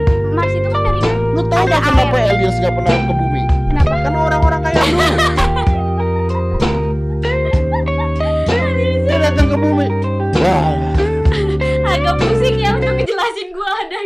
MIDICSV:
0, 0, Header, 1, 6, 480
1, 0, Start_track
1, 0, Key_signature, -2, "minor"
1, 0, Tempo, 621118
1, 55, Time_signature, 12, 3, 24, 8
1, 10097, End_track
2, 0, Start_track
2, 0, Title_t, "Electric slide guitar"
2, 0, Program_c, 0, 29
2, 0, Note_on_c, 0, 70, 74
2, 328, Note_off_c, 0, 70, 0
2, 331, Note_on_c, 0, 72, 81
2, 561, Note_off_c, 0, 72, 0
2, 577, Note_on_c, 0, 74, 78
2, 804, Note_off_c, 0, 74, 0
2, 810, Note_on_c, 0, 70, 81
2, 1289, Note_off_c, 0, 70, 0
2, 1292, Note_on_c, 0, 72, 73
2, 1353, Note_off_c, 0, 72, 0
2, 1533, Note_on_c, 0, 74, 86
2, 1763, Note_off_c, 0, 74, 0
2, 1777, Note_on_c, 0, 77, 93
2, 2253, Note_off_c, 0, 77, 0
2, 2263, Note_on_c, 0, 79, 105
2, 2983, Note_off_c, 0, 79, 0
2, 2988, Note_on_c, 0, 77, 80
2, 4472, Note_off_c, 0, 77, 0
2, 4472, Note_on_c, 0, 75, 80
2, 5334, Note_off_c, 0, 75, 0
2, 5601, Note_on_c, 0, 72, 77
2, 6040, Note_off_c, 0, 72, 0
2, 6087, Note_on_c, 0, 73, 80
2, 6320, Note_off_c, 0, 73, 0
2, 6340, Note_on_c, 0, 75, 93
2, 6545, Note_off_c, 0, 75, 0
2, 6582, Note_on_c, 0, 72, 80
2, 7009, Note_off_c, 0, 72, 0
2, 7050, Note_on_c, 0, 73, 61
2, 7259, Note_off_c, 0, 73, 0
2, 8499, Note_on_c, 0, 69, 75
2, 8824, Note_off_c, 0, 69, 0
2, 8824, Note_on_c, 0, 67, 75
2, 8926, Note_off_c, 0, 67, 0
2, 8974, Note_on_c, 0, 72, 88
2, 9201, Note_off_c, 0, 72, 0
2, 9204, Note_on_c, 0, 74, 97
2, 9433, Note_on_c, 0, 69, 73
2, 9436, Note_off_c, 0, 74, 0
2, 9911, Note_on_c, 0, 72, 75
2, 9917, Note_off_c, 0, 69, 0
2, 10097, Note_off_c, 0, 72, 0
2, 10097, End_track
3, 0, Start_track
3, 0, Title_t, "Clean electric guitar"
3, 0, Program_c, 1, 27
3, 3674, Note_on_c, 1, 62, 84
3, 3900, Note_off_c, 1, 62, 0
3, 3915, Note_on_c, 1, 65, 69
3, 4141, Note_off_c, 1, 65, 0
3, 4153, Note_on_c, 1, 67, 85
3, 4613, Note_off_c, 1, 67, 0
3, 4636, Note_on_c, 1, 70, 78
3, 4861, Note_off_c, 1, 70, 0
3, 4870, Note_on_c, 1, 72, 67
3, 5098, Note_off_c, 1, 72, 0
3, 5110, Note_on_c, 1, 70, 71
3, 5339, Note_off_c, 1, 70, 0
3, 7270, Note_on_c, 1, 74, 72
3, 7381, Note_off_c, 1, 74, 0
3, 7394, Note_on_c, 1, 70, 74
3, 7503, Note_off_c, 1, 70, 0
3, 7513, Note_on_c, 1, 67, 69
3, 7623, Note_off_c, 1, 67, 0
3, 7649, Note_on_c, 1, 70, 62
3, 7751, Note_off_c, 1, 70, 0
3, 7760, Note_on_c, 1, 72, 83
3, 7866, Note_off_c, 1, 72, 0
3, 7881, Note_on_c, 1, 67, 69
3, 7999, Note_off_c, 1, 67, 0
3, 7999, Note_on_c, 1, 65, 77
3, 8221, Note_off_c, 1, 65, 0
3, 8229, Note_on_c, 1, 67, 78
3, 8456, Note_off_c, 1, 67, 0
3, 10097, End_track
4, 0, Start_track
4, 0, Title_t, "Tonewheel organ"
4, 0, Program_c, 2, 16
4, 59, Note_on_c, 2, 65, 64
4, 61, Note_on_c, 2, 58, 63
4, 63, Note_on_c, 2, 67, 58
4, 2914, Note_off_c, 2, 65, 0
4, 2915, Note_off_c, 2, 58, 0
4, 2916, Note_off_c, 2, 67, 0
4, 2929, Note_on_c, 2, 68, 58
4, 2931, Note_on_c, 2, 66, 57
4, 2932, Note_on_c, 2, 71, 61
4, 3175, Note_off_c, 2, 68, 0
4, 3176, Note_off_c, 2, 66, 0
4, 3177, Note_off_c, 2, 71, 0
4, 3189, Note_on_c, 2, 65, 69
4, 3190, Note_on_c, 2, 67, 66
4, 3192, Note_on_c, 2, 70, 69
4, 5798, Note_off_c, 2, 65, 0
4, 5799, Note_off_c, 2, 67, 0
4, 5800, Note_off_c, 2, 70, 0
4, 5813, Note_on_c, 2, 61, 61
4, 5816, Note_on_c, 2, 67, 59
4, 5822, Note_on_c, 2, 63, 54
4, 8664, Note_off_c, 2, 61, 0
4, 8666, Note_off_c, 2, 67, 0
4, 8668, Note_off_c, 2, 63, 0
4, 8693, Note_on_c, 2, 60, 66
4, 8699, Note_on_c, 2, 62, 70
4, 8700, Note_on_c, 2, 66, 70
4, 10097, Note_off_c, 2, 60, 0
4, 10097, Note_off_c, 2, 62, 0
4, 10097, Note_off_c, 2, 66, 0
4, 10097, End_track
5, 0, Start_track
5, 0, Title_t, "Fingered electric bass"
5, 0, Program_c, 3, 33
5, 54, Note_on_c, 3, 31, 68
5, 755, Note_off_c, 3, 31, 0
5, 778, Note_on_c, 3, 33, 86
5, 1477, Note_off_c, 3, 33, 0
5, 1495, Note_on_c, 3, 34, 71
5, 2196, Note_off_c, 3, 34, 0
5, 2213, Note_on_c, 3, 36, 87
5, 2916, Note_off_c, 3, 36, 0
5, 2936, Note_on_c, 3, 38, 76
5, 3637, Note_off_c, 3, 38, 0
5, 3657, Note_on_c, 3, 39, 84
5, 4358, Note_off_c, 3, 39, 0
5, 4379, Note_on_c, 3, 41, 80
5, 5079, Note_off_c, 3, 41, 0
5, 5098, Note_on_c, 3, 38, 70
5, 5797, Note_off_c, 3, 38, 0
5, 5818, Note_on_c, 3, 39, 74
5, 6517, Note_off_c, 3, 39, 0
5, 6541, Note_on_c, 3, 41, 93
5, 7238, Note_off_c, 3, 41, 0
5, 7255, Note_on_c, 3, 43, 67
5, 7954, Note_off_c, 3, 43, 0
5, 7981, Note_on_c, 3, 39, 80
5, 8677, Note_off_c, 3, 39, 0
5, 8696, Note_on_c, 3, 38, 78
5, 9394, Note_off_c, 3, 38, 0
5, 9414, Note_on_c, 3, 36, 89
5, 10097, Note_off_c, 3, 36, 0
5, 10097, End_track
6, 0, Start_track
6, 0, Title_t, "Drums"
6, 53, Note_on_c, 9, 42, 70
6, 55, Note_on_c, 9, 36, 96
6, 130, Note_off_c, 9, 42, 0
6, 132, Note_off_c, 9, 36, 0
6, 537, Note_on_c, 9, 42, 53
6, 614, Note_off_c, 9, 42, 0
6, 775, Note_on_c, 9, 42, 71
6, 793, Note_on_c, 9, 38, 104
6, 852, Note_off_c, 9, 42, 0
6, 870, Note_off_c, 9, 38, 0
6, 1257, Note_on_c, 9, 42, 53
6, 1334, Note_off_c, 9, 42, 0
6, 1494, Note_on_c, 9, 42, 56
6, 1498, Note_on_c, 9, 36, 83
6, 1572, Note_off_c, 9, 42, 0
6, 1575, Note_off_c, 9, 36, 0
6, 1980, Note_on_c, 9, 42, 53
6, 2057, Note_off_c, 9, 42, 0
6, 2213, Note_on_c, 9, 42, 83
6, 2231, Note_on_c, 9, 38, 112
6, 2290, Note_off_c, 9, 42, 0
6, 2309, Note_off_c, 9, 38, 0
6, 2696, Note_on_c, 9, 42, 59
6, 2698, Note_on_c, 9, 36, 73
6, 2774, Note_off_c, 9, 42, 0
6, 2775, Note_off_c, 9, 36, 0
6, 2933, Note_on_c, 9, 42, 70
6, 2937, Note_on_c, 9, 36, 99
6, 3011, Note_off_c, 9, 42, 0
6, 3015, Note_off_c, 9, 36, 0
6, 3416, Note_on_c, 9, 42, 55
6, 3419, Note_on_c, 9, 36, 75
6, 3493, Note_off_c, 9, 42, 0
6, 3496, Note_off_c, 9, 36, 0
6, 3658, Note_on_c, 9, 42, 83
6, 3677, Note_on_c, 9, 38, 111
6, 3735, Note_off_c, 9, 42, 0
6, 3754, Note_off_c, 9, 38, 0
6, 4138, Note_on_c, 9, 42, 54
6, 4215, Note_off_c, 9, 42, 0
6, 4376, Note_on_c, 9, 42, 73
6, 4380, Note_on_c, 9, 36, 87
6, 4454, Note_off_c, 9, 42, 0
6, 4457, Note_off_c, 9, 36, 0
6, 4859, Note_on_c, 9, 42, 55
6, 4936, Note_off_c, 9, 42, 0
6, 5097, Note_on_c, 9, 42, 78
6, 5116, Note_on_c, 9, 38, 114
6, 5175, Note_off_c, 9, 42, 0
6, 5193, Note_off_c, 9, 38, 0
6, 5579, Note_on_c, 9, 42, 51
6, 5598, Note_on_c, 9, 38, 28
6, 5656, Note_off_c, 9, 42, 0
6, 5675, Note_off_c, 9, 38, 0
6, 5820, Note_on_c, 9, 36, 93
6, 5820, Note_on_c, 9, 42, 76
6, 5897, Note_off_c, 9, 42, 0
6, 5898, Note_off_c, 9, 36, 0
6, 6300, Note_on_c, 9, 42, 51
6, 6377, Note_off_c, 9, 42, 0
6, 6538, Note_on_c, 9, 42, 81
6, 6556, Note_on_c, 9, 38, 108
6, 6615, Note_off_c, 9, 42, 0
6, 6634, Note_off_c, 9, 38, 0
6, 7019, Note_on_c, 9, 42, 56
6, 7038, Note_on_c, 9, 38, 28
6, 7096, Note_off_c, 9, 42, 0
6, 7115, Note_off_c, 9, 38, 0
6, 7257, Note_on_c, 9, 42, 77
6, 7259, Note_on_c, 9, 36, 86
6, 7334, Note_off_c, 9, 42, 0
6, 7337, Note_off_c, 9, 36, 0
6, 7742, Note_on_c, 9, 42, 55
6, 7819, Note_off_c, 9, 42, 0
6, 7982, Note_on_c, 9, 42, 86
6, 8001, Note_on_c, 9, 38, 109
6, 8060, Note_off_c, 9, 42, 0
6, 8078, Note_off_c, 9, 38, 0
6, 8459, Note_on_c, 9, 36, 62
6, 8460, Note_on_c, 9, 42, 52
6, 8478, Note_on_c, 9, 38, 29
6, 8536, Note_off_c, 9, 36, 0
6, 8537, Note_off_c, 9, 42, 0
6, 8556, Note_off_c, 9, 38, 0
6, 8698, Note_on_c, 9, 36, 93
6, 8699, Note_on_c, 9, 42, 73
6, 8775, Note_off_c, 9, 36, 0
6, 8776, Note_off_c, 9, 42, 0
6, 9180, Note_on_c, 9, 42, 50
6, 9258, Note_off_c, 9, 42, 0
6, 9415, Note_on_c, 9, 42, 74
6, 9434, Note_on_c, 9, 38, 104
6, 9493, Note_off_c, 9, 42, 0
6, 9511, Note_off_c, 9, 38, 0
6, 9899, Note_on_c, 9, 42, 45
6, 9976, Note_off_c, 9, 42, 0
6, 10097, End_track
0, 0, End_of_file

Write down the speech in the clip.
Mars itu kan dari Lu tahu nggak kenapa aliens nggak pernah ke bumi? kenapa? Karena orang-orang kayak lu. Dia datang ke bumi. Wah, Agak pusing ya untuk ngejelasin gua ada.